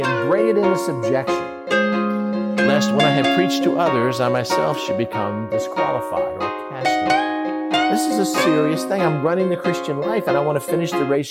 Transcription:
Already playing: ukulele A#4
0.00 ukulele C#4 F4 C#5, vibraphone F4, resonator guitar played with a steel bar F4
0.05 resonator guitar played with a steel bar A#4
0.38 ukulele C#4 F4 C#5
0.63 ukulele C#4 F4 A#4 C#5
1.03 ukulele C#4 F4 C#5
1.27 ukulele C#4 F4 G#4 C5
1.67 ukulele C#4 F4 C5, resonator guitar played with a steel bar G#4
1.71 vibraphone G#3, resonator guitar played with a steel bar C5
1.92 ukulele C#4 F4 G#4 C5
2.33 ukulele C#4 F4 C5
2.57 vibraphone G#3, ukulele C#4 F4 G#4, resonator guitar played with a steel bar G#4 C5
2.69 resonator guitar played with a steel bar C#5
2.97 vibraphone C#4, ukulele C#4 F4, resonator guitar played with a steel bar C#5 F5
3.20 vibraphone C#4, ukulele C#4 F4 G#4, resonator guitar played with a steel bar C#5 F5
3.61 ukulele C#4 F4 C5
3.85 ukulele D#4 F#4 A#4 C#5
4.26 ukulele D#4 F#4 C#5
4.50 ukulele D#4 F#4 A#4 C#5
4.88 ukulele D#4 F#4 C#5
5.13 ukulele D#4 F#4 A#4 C#5
5.52 ukulele D#4 F#4 C#5
5.76 ukulele D#4 F#4 A#4 C#5
6.16 ukulele D#4 F#4 C#5
6.40 ukulele D#4 F#4 G#4 C5
6.81 ukulele D#4 F#4 C5, vibraphone D#4, resonator guitar played with a steel bar D#5
6.85 resonator guitar played with a steel bar F#5
7.05 ukulele D#4 F#4 G#4 C5, vibraphone D#4
7.10 resonator guitar played with a steel bar D#5 G#5
7.45 ukulele D#4 F#4 C5
7.71 ukulele D#4 F#4 G#4 C5, vibraphone D#4, resonator guitar played with a steel bar F#5
7.75 resonator guitar played with a steel bar D#5
8.10 ukulele D#4 F#4 C5
8.34 vibraphone C4, ukulele D#4 F#4 G#4 C5, resonator guitar played with a steel bar D#5
8.39 resonator guitar played with a steel bar C5
8.74 ukulele D#4 F#4 C5
8.98 ukulele C#4 F4 G#4 C5
9.40 ukulele C#4 F4 C5
9.64 ukulele C#4 F4 G#4 C5
10.02 ukulele C#4 F4 C5
10.27 ukulele C#4 F4 G#4 C5
10.68 ukulele C#4 F4 C5
10.92 ukulele C#4 F4 G#4 C5

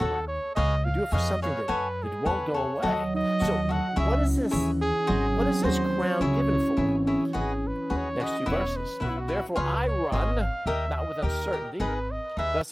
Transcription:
Already playing: harp B3 G#4
0.00 upright bass D#2, cavaquinho F#4 A4 C#5 F#5, trumpet A4
0.28 trumpet C#5
0.55 upright bass C#2, cavaquinho G#4 B4 C#5 F5, trumpet D#5
0.84 trumpet F5
1.12 upright bass F2, cavaquinho G#4 B4 C#5 F5, trumpet D#5
1.42 cavaquinho G#4 B4 C#5 F5, trumpet C#5
1.68 upright bass F#2, cavaquinho A4 C#5 F#5 G#5, trumpet B4
2.03 trumpet G#4
2.26 upright bass E2, cavaquinho A4 C#5 F#5 G#5, trumpet B4
2.54 cavaquinho A4 C#5 F#5 G#5, trumpet C#5
2.82 upright bass D#2, harp F#3, cavaquinho F#4 A4 D#5 F#5, trumpet D#5
3.14 harp D#4, trumpet D#5
3.40 upright bass D#2, cavaquinho F#4 A4 D#5 F#5, harp F#4
3.69 cavaquinho F#4 A4 D#5 F#5, trumpet F#5
3.96 upright bass C#2, harp C#4, cavaquinho E4 G#4 C#5 E5, trumpet E5
4.27 harp E4
4.51 upright bass D#2, harp E3, cavaquinho E4 G#4 C#5 E5
4.81 harp C#4, trumpet G#4
5.07 upright bass G#1, harp F#3, cavaquinho F#4 G#4 C5 D#5
5.37 harp C4
5.63 upright bass D#2, harp F#4, cavaquinho F#4 G#4 C5 D#5, trumpet C5
6.08 trumpet C#5
6.20 upright bass C#2, harp C#4, cavaquinho E4 G#4 C#5 E5
6.24 trumpet C#5
6.49 harp E4
6.77 upright bass G#1, harp E3, cavaquinho E4 G#4 C#5 E5
7.05 harp C#4, cavaquinho E4 G#4 C#5 E5
7.33 upright bass G#1, cavaquinho F#4 G#4 B4 D#5
7.38 trumpet G#4
7.67 trumpet B4
7.90 upright bass D#2, cavaquinho F#4 G#4 B4 D#5
7.96 trumpet C#5
8.20 cavaquinho F#4 G#4 B4 D#5, trumpet D#5
8.46 upright bass E1, cavaquinho E4 B4 E5 F#5, trumpet C#5
8.76 trumpet B4
9.00 upright bass B1, cavaquinho E4 B4 E5 F#5
9.05 trumpet F#4
9.09 trumpet E4
9.18 trumpet F#4
9.28 cavaquinho E4 B4 E5 F#5
9.56 upright bass C#2, cavaquinho F4 G#4 C#5 F5, trumpet B4
9.87 trumpet C#5
10.12 upright bass G#1, cavaquinho F4 G#4 C#5 F5, trumpet D#5
10.40 trumpet F5
10.66 upright bass D#2, cavaquinho G4 A#4 D#5 G5, trumpet E5
10.99 trumpet D#5
11.22 upright bass D#2, cavaquinho G4 A#4 D#5 G5, trumpet A#4
11.53 cavaquinho G4 A#4 D#5 G5
11.80 upright bass G#1, cavaquinho D#4 G#4 B4 D#5, trumpet B4
11.88 trumpet A#4
11.95 trumpet B4
12.11 trumpet D#5
12.37 upright bass D#2, cavaquinho D#4 G#4 B4 D#5, trumpet E5

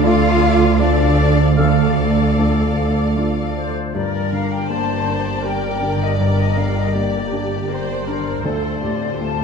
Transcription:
Already playing: felt piano D2 D3, double bass section D2, harp D3 A3 D4 A4
0.05 felt piano A3 D4 F4, french horn section F4, cello section F4, harp F4, viola section A4 D5, violin section F5, flute section F5
0.31 harp A4
0.56 harp D5
0.80 felt piano A3 D4 F4, french horn section D4, cello section D4, harp F4, viola section A4 D5, flute section D5, violin section D5 F5
1.07 harp A3
1.33 harp D4
1.57 felt piano D2 D3, harp D3, french horn section A3, cello section A3, viola section A4 D5, clarinet A4, flute section A4, violin section A4 F5, oboe F5
1.86 harp A3
2.12 harp D4
2.38 felt piano A3 D4 F4, harp F4
2.65 harp A4
2.91 harp D5
3.16 felt piano A3 D4 F4, harp F4
3.43 harp A3
3.55 flute section C5
3.70 harp D4
3.94 double bass section G1, felt piano G2, cello section G2, harp G2, violin section G4 A#4 D5, viola section A#4, flute section D5
4.20 harp D3
4.31 felt piano D3, flute section F5
4.45 harp D4
4.52 flute section G5
4.69 felt piano A#3, harp G4, viola section C5, flute section A5
4.96 harp A#4
5.07 felt piano D4
5.20 harp G4
5.44 felt piano G4, viola section A#4, harp A#4, flute section G5
5.70 harp D4
5.81 felt piano D4
5.95 harp D3
6.02 flute section D#5
6.19 felt piano G2, harp G2, viola section A#4, flute section D5
6.38 flute section D#5
6.45 harp D4
6.57 felt piano D3, flute section F5
6.70 harp D3
6.77 flute section D#5
6.94 felt piano A#3, viola section G4, harp G4, flute section D5
7.19 harp A#4
7.32 felt piano D4
7.44 harp G4
7.68 felt piano G4, harp A#4, viola section C5
7.93 harp D4
8.07 felt piano D4, viola section A#4, flute section C5
8.19 harp D3
8.43 double bass section D2, cello section D2, felt piano D2, harp D3, violin section F4 A4 C5, viola section A4, flute section D5
8.70 harp A3
8.83 felt piano A2, viola section G4
8.96 harp C4
9.21 felt piano A3, harp F4, flute section A5

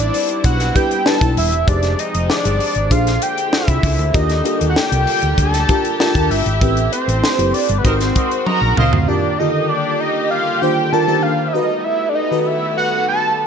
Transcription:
Already playing: string section G3 B3 C4 E4, fm electric piano D4 D#4 E4 G4 B4, analog synth lead D5
0.14 open hi-hat
0.29 closed hi-hat
0.44 fingered electric bass B1, analog synth lead F#5, kick, closed hi-hat
0.60 snare, closed hi-hat
0.74 fm electric piano D4 E4 G4 B4, analog synth lead G5, kick, closed hi-hat
0.91 closed hi-hat
1.05 fm electric piano D4 E4 G4 B4, analog synth lead A5, snare
1.20 fingered electric bass B1, fm electric piano D4 E4 G4 B4, kick, closed hi-hat
1.37 fingered electric bass D#1, analog synth lead E5, open hi-hat
1.52 fingered electric bass E1, closed hi-hat
1.67 fingered electric bass F1, string section F3 G#3 C4 D#4, fm electric piano D#4 G4 G#4 C5, analog synth lead D5, kick, closed hi-hat
1.83 snare, closed hi-hat
1.99 analog synth lead D#5, closed hi-hat
2.14 fingered electric bass F1, closed hi-hat
2.30 analog synth lead D5, snare
2.44 fingered electric bass G1, fm electric piano D#4 G4 G#4 C5, closed hi-hat
2.60 open hi-hat
2.75 fingered electric bass G#1, closed hi-hat
2.90 fingered electric bass A#1, string section D3 G#3 A#3, fm electric piano D4 F4 G#4 C5, analog synth lead F5, kick, closed hi-hat
3.07 snare, closed hi-hat
3.22 analog synth lead G5, closed hi-hat
3.38 closed hi-hat
3.53 analog synth lead E5, snare
3.68 fingered electric bass C2, kick, closed hi-hat
3.83 fingered electric bass C#2, kick, open hi-hat
3.99 fingered electric bass D2, closed hi-hat
4.13 fingered electric bass D#2, string section G3 G4, fm electric piano D4 F4 G4 A#4, analog synth lead D#5, kick, closed hi-hat
4.29 snare, closed hi-hat
4.44 fm electric piano D4 F4 G4 A#4, closed hi-hat
4.61 fingered electric bass D#2, closed hi-hat
4.69 analog synth lead F#5
4.76 analog synth lead G5, snare
4.92 fingered electric bass C2, closed hi-hat
5.07 open hi-hat
5.22 fingered electric bass D2, closed hi-hat
5.38 fingered electric bass D2, analog synth lead A5, kick, closed hi-hat
5.54 snare, closed hi-hat
5.68 fm electric piano D4 F4 G4 A#4, kick, closed hi-hat
5.85 closed hi-hat
6.00 fm electric piano D4 F4 G4 A#4, analog synth lead A5, snare
6.15 fingered electric bass D#2, fm electric piano D4 F4 G4 A#4, kick, closed hi-hat
6.30 fingered electric bass G1, analog synth lead E5, open hi-hat
6.46 fingered electric bass G#1, closed hi-hat
6.61 fingered electric bass A1, string section A3 C4, fm electric piano C4 E4 G4 B4, kick, closed hi-hat
6.77 closed hi-hat
6.92 analog synth lead C5, closed hi-hat
7.08 fingered electric bass A1, closed hi-hat
7.24 snare
7.38 fingered electric bass F#1, fm electric piano C4 E4 G4 B4, closed hi-hat
7.54 analog synth lead D5, open hi-hat
7.69 fingered electric bass G1, closed hi-hat
7.78 analog synth lead B4
7.84 fingered electric bass G#1, string section G#3 F#4, fm electric piano C4 D#4 F#4 A#4, horn section A#4 C5 D#5, analog synth lead C5, kick, closed hi-hat
8.00 snare, closed hi-hat
8.16 horn section A#4 C5 D#5, kick, closed hi-hat
8.31 closed hi-hat
8.46 horn section A#4 C5 D#5, analog synth lead A#5, high tom
8.61 fingered electric bass A#1
8.77 fingered electric bass C#2, horn section A#4 C5 D#5, analog synth lead F5, mid tom
8.93 fingered electric bass D2, floor tom
9.08 fm electric piano D#3 D4 F4 G4 A#4, string section G3 A#3 G4, analog synth lead D5
9.38 fm electric piano D3 D#3 F4 G4 A4, analog synth lead D#5
9.69 analog synth lead D5
10.00 analog synth lead D#5
10.31 analog synth lead F5
10.62 fm electric piano D#3 D4 F4 G4 C5, analog synth lead G5
10.92 fm electric piano D#3 D4 F4 G4 A#4, analog synth lead A5
11.08 fm electric piano D#3 D4 F4 G4 A#4
11.22 analog synth lead F5
11.48 analog synth lead E5
11.53 string section A3 B3, fm electric piano D#4 F#4 A4 B4, analog synth lead D#5
11.84 analog synth lead E5
12.09 analog synth lead D5
12.15 analog synth lead D#5
12.31 fm electric piano D#3 F#4 A4 B4
12.40 analog synth lead D#5
12.46 analog synth lead E5
12.77 analog synth lead F#5
13.09 analog synth lead A5

